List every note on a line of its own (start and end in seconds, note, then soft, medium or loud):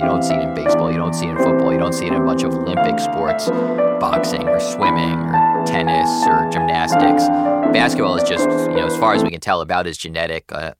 0.00 0.70 C3 soft
0.00 0.70 E3 soft
0.00 0.70 C4 soft
0.00 0.70 G4 soft
0.00 0.30 E5 medium
0.00 0.70 F5 medium
0.00 0.70 G5 medium
0.30 0.66 E5 medium
0.66 1.36 E2 medium
0.66 1.37 D5 medium
1.36 2.05 E3 soft
1.36 2.06 C4 soft
1.36 2.06 G4 soft
1.36 2.08 C5 medium
2.10 2.75 E3 soft
2.10 2.75 C4 soft
2.10 2.75 G4 soft
2.77 3.45 D2 medium
2.77 3.29 F5 medium
3.28 3.80 E5 medium
3.46 4.11 F3 soft
3.46 4.11 B3 soft
3.46 4.12 B4 soft
3.78 4.14 D5 medium
4.13 4.80 F3 soft
4.13 4.80 B3 soft
4.13 4.80 B4 soft
4.13 4.48 E5 medium
4.47 4.83 D5 medium
4.82 5.52 E2 medium
4.82 5.35 B5 medium
5.34 5.88 A5 medium
5.54 6.21 E3 soft
5.54 6.21 B3 soft
5.54 6.21 G#4 soft
5.87 6.23 G#5 medium
6.22 6.90 E3 soft
6.22 6.91 B3 soft
6.22 6.91 G#4 soft
6.22 6.58 A5 medium
6.57 6.93 G#5 medium
6.90 7.61 F2 soft
6.90 7.00 F5 medium
6.94 7.62 D3 soft
6.94 7.62 D4 soft
6.94 7.62 A4 soft
7.01 7.46 F5 medium
7.01 7.08 G5 medium
7.45 7.64 D5 medium
7.63 8.36 E2 soft
7.63 8.35 E3 soft
7.63 8.35 C4 soft
7.63 8.35 A4 soft
7.63 8.19 E5 medium
8.18 8.38 D5 medium
8.36 9.16 E2 soft
8.36 9.12 E3 soft
8.36 9.15 D4 soft
8.36 9.15 G#4 soft
8.36 8.77 C5 medium
8.75 9.17 B4 medium
9.12 9.29 A2 soft
9.12 9.29 E3 soft
9.12 9.29 C4 soft
9.12 9.29 A4 medium